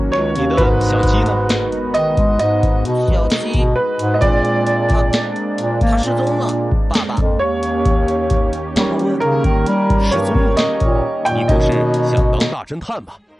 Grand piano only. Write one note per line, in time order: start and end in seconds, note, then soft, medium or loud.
0.00 0.54 F#3 medium
0.00 0.54 A#3 soft
0.00 0.55 C#4 medium
0.12 0.59 C#5 medium
0.57 4.18 B3 medium
0.57 4.18 F#4 medium
0.57 4.18 A#4 medium
0.57 1.45 B4 loud
1.94 2.36 D#5 loud
2.39 3.27 D#5 loud
3.76 4.12 B4 medium
4.14 4.21 D#5 medium
4.21 4.82 G#3 medium
4.21 4.83 C4 medium
4.21 4.83 D4 medium
4.21 6.90 D5 loud
7.39 9.17 C#5 medium
8.76 9.37 G3 medium
8.76 9.37 A#3 medium
8.76 9.37 C#4 medium
9.21 10.15 A#4 loud
10.11 10.54 G3 medium
10.11 10.54 A#3 soft
10.11 10.55 C#4 medium
10.11 10.59 C#5 medium
10.57 11.22 D#5 loud
11.25 11.49 G5 loud
11.48 12.10 D#3 medium
11.48 12.10 A#3 medium
11.48 12.10 C#4 medium
11.48 12.35 D#5 medium